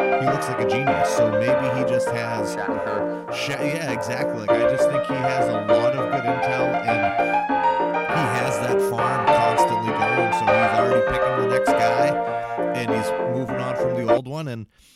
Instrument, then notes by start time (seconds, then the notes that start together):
honky-tonk piano
Already playing: G3 C4 G5
0.00 D#4
0.12 F5
0.27 D#2 D#3 D#5
0.57 G3 C4 D#4
0.72 G5
0.87 F1 F2 F5
1.02 D#5
1.16 F3 A#3 D4 D5
1.33 C5
1.47 F1 F2 D5
1.77 F3 A3 C4
1.92 C5
2.06 A#1 A#2 A#4
2.37 F3 A#3 D4
2.68 F1 F2
2.98 F3 A#3 D4
3.28 A#1 A#2
3.59 F3 A#3 D4
3.88 F1 F2
4.19 F3 A#3 D4
4.48 A#2 D4 F4 A#4 D5
4.64 C5
4.78 F3 A#3 D4 D5
4.93 D#5
5.09 F2
5.24 F5
5.39 F3 A#3 D4
5.54 D#5
5.68 A#2 D4 F4 A#4 D5
5.83 D5
5.98 F3 A#3 D4 D#5
6.12 F5
6.27 F2
6.42 G5
6.59 F3 A#3 D4
6.74 F5
6.88 A#2 D4 G5
7.03 F5
7.18 F3 A#3 D4 G5
7.33 G#5
7.49 F2
7.63 A#5
7.79 F3 A#3 D4
7.94 A#4 D#5 G5
8.09 D#1 D#2
8.39 A#1
8.68 G3 A#3 D#4
8.98 D#1 D#2
9.27 D2 D5 F5 A5
9.57 F3 A#3 F4 A#5
9.87 D2
10.02 G5
10.17 F3 A#3 F4
10.32 A5
10.47 D#2 C5 D#5 G5
10.62 F5
10.78 G3 D#4 D#5
10.91 C5
11.07 D#2
11.22 D#5
11.37 G3 D#4
11.52 C5
11.67 F2 A#4 D5 F5
11.97 F3 A#3 D4
12.27 A#2
12.57 F3 A#3 D4
12.88 F2 A3
13.19 F3 A3 C4
13.48 C2
13.78 F3 A3 C4
14.08 A#2 D4 F4 A#4 D5